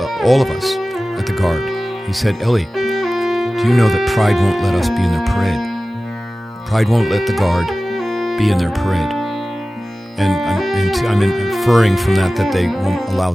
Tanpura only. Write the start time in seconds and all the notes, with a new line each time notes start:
Already playing: A#2 F3 A#3
0.34 A#3
0.98 A#2
1.61 F3
2.21 A#3
2.84 A#3
3.44 A#2
4.07 F3
4.69 A#3
5.31 A#3
5.93 A#2
6.55 F3
6.67 F3
7.28 A#3
7.90 A#3
8.52 A#2
9.14 F3
9.76 A#3
10.40 A#3
11.02 A#2
11.63 F3
12.25 A#3
12.87 A#3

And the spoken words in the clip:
uh, all of us at the guard." He said, "Ellie, do you know that pride won't let us be in their parade? Pride won't let the guard be in their parade." And I'm I'm inferring from that that they won't allow